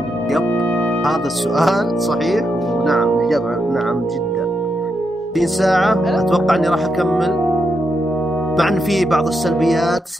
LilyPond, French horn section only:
\new Staff \with { instrumentName = "French horn section" } { \time 12/8 \key ees \minor \tempo 4. = 47 f'4. aes'8 bes'8 aes'8 bes'4 aes'8 bes'4 aes'8 | bes'4. bes'4. bes'4. bes'8. ces''8. | }